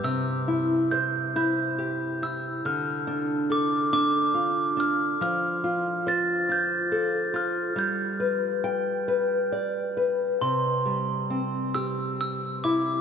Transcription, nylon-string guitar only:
X:1
M:6/8
L:1/8
Q:3/8=46
K:C
V:1 name="Nylon-string guitar"
C, E c E G E | D, D A D F D | F, F c F A F | G, B g B d B |
C, G, C G2 E |]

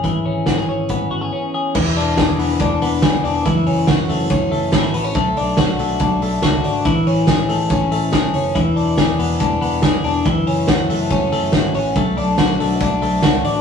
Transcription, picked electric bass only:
X:1
M:4/4
L:1/8
Q:1/4=141
K:Emix
V:1 name="Picked electric bass" clef=bass
G,,, G,,, G,,, G,,, G,,, G,,, z2 | E,,, E,,, E,,, E,,, E,,, E,,, F,,, E,,, | F,,, F,,, F,,, F,,, F,,, F,,, G,,, A,,, | B,,, B,,, z B,,, B,,, B,,, C,, G,,, |
A,,, A,,, A,,, A,,, A,,, A,,, B,,, F,,, | E,,, E,,, E,,, E,,, E,,, E,,, F,,, E,,, | F,,, F,,, F,,, F,,, F,,, F,,, G,,, A,,, | B,,, B,,, B,,, B,,, B,,, B,,, C,, A,,, |]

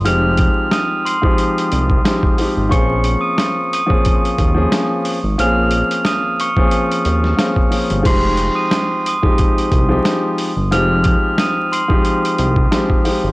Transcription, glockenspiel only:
X:1
M:4/4
L:1/16
Q:"Swing 16ths" 1/4=90
K:Fm
V:1 name="Glockenspiel"
[f'f'']4 [e'e'']2 [c'c'']3 z6 z | [d'd'']3 [e'e''] z2 [e'e''] z8 z | [f'f'']4 [e'e'']2 [d'd'']3 z6 z | [c'c'']3 [e'e''] z2 [e'e''] z8 z |
[f'f'']4 [e'e'']2 [c'c'']3 z6 z |]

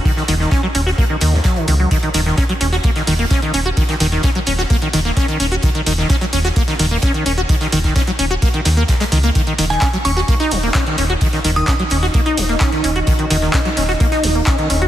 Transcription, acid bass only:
X:1
M:4/4
L:1/16
Q:1/4=129
K:Ebm
V:1 name="Acid bass" clef=bass
E, E, E, E, D G, D G B, E, E, E,, G, E, E, G, | E, E, E, E, D G, D G B, E, E, B, D E, D G | E, E, E, E, D G, D G B, E, E, B, D E, D G | E, E, E, E, D G, D G B, E, E, B, D E, D G |
E, E, E, E, D G, D G B, E, E, B, E,, A, E, B, | E, E, E, E, D G, D G B, E E, B, D E, D G | E, E, E, E, D G, D G B, E E, B, D E, D G | E, E, E, E, D G, D G B, E E, B, D E, D G |]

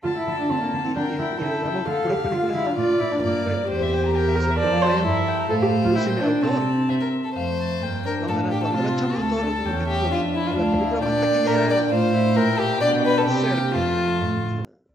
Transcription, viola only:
X:1
M:2/4
L:1/16
Q:1/4=131
K:Dm
V:1 name="Viola"
F E2 D C B,2 C | D2 E2 E4 | A2 G2 F2 E D | F2 E D B,4 |
[K:F] G6 B2 | d2 c2 E4 | A G2 F E2 D2 | C6 z2 |
A,4 B,2 D2- | D4 C4 | A,2 D2 ^C4 | D4 F2 E2 |
D8 | F2 E6 | D4 C2 B,2 | A,6 z2 |]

